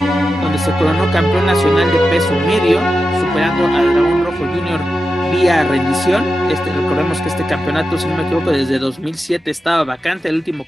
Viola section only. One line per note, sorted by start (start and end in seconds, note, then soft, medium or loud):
0.00 0.39 D4 medium
0.41 0.87 C#4 medium
0.88 1.36 A4 medium
1.36 1.84 G#4 medium
1.84 2.31 B4 medium
2.32 2.80 A4 medium
2.80 3.29 F#4 soft
3.30 4.31 F4 soft
4.31 8.47 F#4 soft